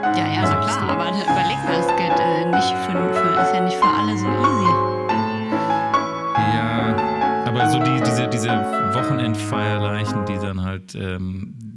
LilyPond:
\new Staff \with { instrumentName = "Grand piano" } { \time 3/4 \key cis \minor \tempo 4 = 142 << { \tuplet 3/2 { fis''4~ fis''16 fis''16 } e''4 r4 | gis''4. a''8 gis''4 | fis''4. e''8 fis''4 | bis''4. cis'''8 bis''4 |
a''4. gis''8 cis'''4 | gis''4. a''8 gis''4 | \tuplet 3/2 { fis''8. e''8 e''16 } dis''4 fis''8 e''8 | dis''2. | } \\ { gis,4 <gis cis' gis'>4 <gis cis' gis'>4 | cis,4 <eis cis' b'>4 <eis cis' b'>4 | fis,4 <fis cis' a'>4 <fis cis' a'>4 | gis,4 <fis bis gis'>4 <fis bis gis'>4 |
a,4 <e cis' e'>4 <e cis' e'>4 | dis,4 <a cis' fis'>4 <a cis' fis'>4 | dis4 <a cis' fis'>4 <a cis' fis'>4 | gis,4 <gis bis gis'>4 <gis bis gis'>4 | } >> }